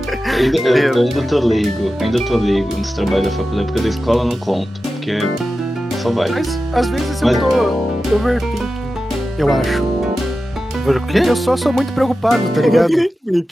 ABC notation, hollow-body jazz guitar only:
X:1
M:4/4
L:1/8
Q:"Swing" 1/4=112
K:Gmix
V:1 name="Hollow-body jazz guitar"
z6 z [G,CE] | z3 [D,A,C^F]3 [D,A,CF] z | z4 (3[F,F] [E,E] [F,F] [G,G] [F,F] | [E,E] [F,F] [G,G] [A,A] [_B,_B] [D,D] [G,G] [B,B] |
[B,B] [A,A] [G,G] [E,E] [F,F] [^F,^F] [G,G] [A,A] | [B,B] [D,D] [F,F] [B,B]2 z3 |]